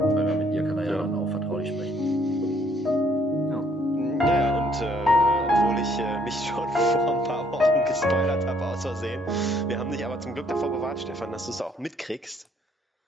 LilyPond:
\new Staff \with { instrumentName = "Grand piano" } { \time 9/8 \key des \major \tempo 4. = 47 << { ees''2. ees''4. | f''4 bes''8 aes''4. f''4 ees''8 | des''2~ des''8 r2 | } \\ { aes,8 ees8 aes8 ges'8 des'8 ges'8 des'8 ees8 des'8 | des,4. aes4. <f' bes'>4. | ges,4. aes4. <f' aes'>4. | } >> }